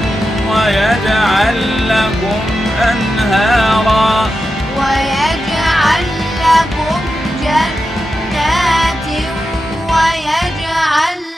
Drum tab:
CC |x-x-x-x-|x-x-x-x-|x-x-x-x-|x-------|
HH |--------|--------|--------|--o-o-o-|
SD |-o-o-o-o|-o-o-o-o|-o-o-o-o|-o-o-o-o|
BD |o-o-o-o-|o-o-o-o-|o-o-o-o-|o-o-o-o-|

CC |--------|--------|--------|---x----|
HH |o-o-o-o-|o-o-o-o-|--------|--------|
SD |-o-o-o-o|-o-o-o-o|o-o-oooo|o-------|
BD |o-o-o-o-|o-o-o-o-|o-o-o-o-|o--o----|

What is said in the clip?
ويجعل لكم أنهارا. ويجعل لكم جنات ويجعل